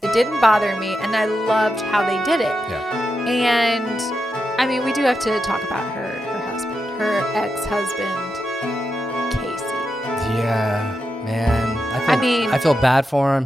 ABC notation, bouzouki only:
X:1
M:3/4
L:1/8
Q:"Swing" 1/4=126
K:A
V:1 name="Bouzouki"
[C,A,EB]2 [C,A,EB] [A,EB] [C,A,EB]2 | [C,A,EF]2 [C,A,EF]2 [C,A,EF] [A,EF] | [C,B,EA]2 [C,B,EA] [B,EA] [C,B,EA] [B,EA] | [C,F,EA]2 [C,F,EA]2 [C,F,EA] [F,EA] |
[C,B,EA]2 [C,B,EA] [B,EA] [C,B,EA] [B,EA] | [C,F,EA]2 [C,F,EA] [F,EA] [C,F,EA] [F,EA] | [C,B,EA]2 [C,B,EA]2 [C,B,EA]2 | [C,B,EA]2 [C,B,EA] [B,EA] [C,B,EA]2 |
[C,B,EA]2 [C,B,EA] [B,EA] [C,B,EA] [B,EA] |]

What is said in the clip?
It didn't bother me, and I loved how they did it. Yeah. And I mean, we do have to talk about her her husband, her ex husband, Casey. Yeah, man. I feel. I mean- I feel bad for him.